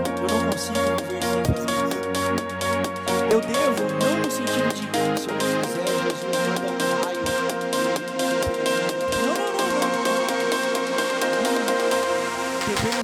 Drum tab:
HH |x--x--o--x--x--x--o--x--x--x--o--x--x--x--o--x--|x--x--o--x--x--x--o--x--x--x--o--x--x--x--o--x--|x--x--o--x--x--x--o--x--x--x--o--x--x--x--o--x--|x--x--o--x--x--x--o--x--x--x--o--x--x--x--o--x--|
SD |------------------------------------------------|------------------------------------------------|------------------------------------------------|------------------------------------------------|
BD |o-----------o-----------o-----------o-----------|o-----------o-----------o-----------o-----------|o-----------o-----------o-----------o-----------|o-----------o-----------o-----------o-----------|

HH |x--x--o--x--x--x--o--x--x--x--o--x--x--x--o--x--|x--x--o--x--x--x--o--x--x--x--o--x--x--x--o--x--|x--x--o--x--x--x--o--x--------------------------|
SD |------------------------------------------------|------------------------------------------------|------------------------------------o---o---o---|
BD |o-----------o-----------o-----------o-----------|o-----o-----o-----o-----o-----o-----o-----o-----|o--o--o--o--o--o--o--o--------------------------|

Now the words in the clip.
Eu não consigo viver sem fazer isso. Eu devo, não no sentido de, se eu não fizer, Jesus manda um raio e um câncer na minha garganta. Não, não, não, não, não, não. Não, não. É dever no